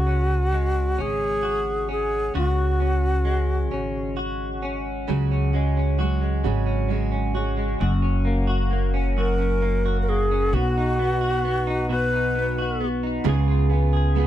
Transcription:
Already playing: C#2 C#3 F#3 F#4
0.07 C#4
0.53 G#3
0.98 G#1 C#4 G#4
1.43 F#4
1.89 C#4 G#4
2.35 C#2 C#3 F#4
2.80 C#4
3.25 G#3
3.71 G#1 C#4
4.17 F#4
4.63 C#4
5.08 C#2 C#3 F#3 G#3 C#4 F#4
5.31 C#4
5.53 G#3 C#4 F#4
5.77 C#4
5.98 F#3 G#3 C#4 F#4
6.21 G#3
6.44 G#1 C#3 F#3 G#3 C#4 F#4
6.66 C#4
6.88 F#3 G#3 C#4
6.92 F#4
7.12 C#4
7.34 G#3 C#4 F#4
7.57 G#3
7.80 F#1 F#2 F#4
8.02 C#4
8.25 A#3
8.47 F#4
8.71 A#3
8.94 C#4
9.17 F#2 F#4 A#4
9.39 C#4
9.62 A#3
9.86 F#4
10.02 A#4
10.09 A#3 G#4
10.31 C#4
10.53 B1 B2 F#4
10.78 D#4
10.99 B3
11.21 F#4
11.45 B3
11.67 D#4
11.89 B2 F#4 B4
12.13 D#4
12.35 B3
12.59 F#4
12.80 B3
13.03 D#4
13.24 C#2 C#3 G#3 B3 F4 G#4
13.48 F4
13.70 B3 F4 G#4
13.93 G#4
14.15 G#3 B3 F4 G#4

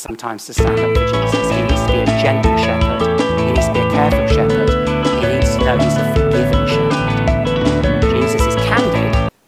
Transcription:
0.58 A1 A2 A4, kick, closed hi-hat
0.67 E2
0.77 E4, closed hi-hat
0.95 E4 B4, kick, closed hi-hat
1.13 A1 C#4 E4, closed hi-hat
1.22 G4
1.32 G4 B4, snare, closed hi-hat
1.42 A1
1.50 A2 E4 C#5, snare, closed hi-hat
1.69 A1 G4, kick, closed hi-hat
1.88 G4 B4, kick, closed hi-hat
2.06 A2 E5, snare, closed hi-hat
2.25 A2 E4, closed hi-hat
2.43 E2 A2 A4, kick, closed hi-hat
2.52 E2
2.63 E4 C#5, closed hi-hat
2.81 E4, kick, closed hi-hat
3.00 E2 C#4 G4 A4, closed hi-hat
3.18 G4 B4, snare, closed hi-hat
3.29 E2
3.37 A2 E4, closed hi-hat
3.56 G4 E5, kick, closed hi-hat
3.74 E2 G4 B4, closed hi-hat
3.92 A1 A2, snare, closed hi-hat
4.11 C#2 E4 C#5, kick, closed hi-hat
4.30 D2 A4, kick, closed hi-hat
4.40 A1
4.49 B3, closed hi-hat
4.67 E4 B4, kick, closed hi-hat
4.85 D2 D3 E4, closed hi-hat
5.03 E4 B4, snare, closed hi-hat
5.13 D2 G4
5.22 A2 B3 C#5, closed hi-hat
5.40 D2 E4, kick, closed hi-hat
5.59 F#4 B4, kick, snare, closed hi-hat
5.76 D2 E5
5.80 snare, closed hi-hat
5.96 D3 B3, closed hi-hat
6.14 A1 D2 A4, kick, closed hi-hat
6.25 A1
6.33 B3 C#5, snare, closed hi-hat
6.53 E4, kick, closed hi-hat
6.69 A1 D3 E4 A4, closed hi-hat
6.90 G4 B4, snare, closed hi-hat
6.99 A1
7.07 A2 B3, closed hi-hat
7.27 E4 E5, kick, closed hi-hat
7.44 A1 E4 B4, closed hi-hat
7.56 F#4
7.64 D2, snare, closed hi-hat
7.83 A#1 B3 C#5, kick, closed hi-hat
8.02 A1 A2 A4, kick, closed hi-hat
8.10 E2
8.21 E4, closed hi-hat
8.39 E4 B4, kick, closed hi-hat
8.57 A1 C#4 E4, closed hi-hat
8.67 G4
8.76 G4 B4, snare, closed hi-hat
8.85 A1
8.94 A2 E4 C#5, closed hi-hat
9.13 A1 G4, kick, snare, closed hi-hat

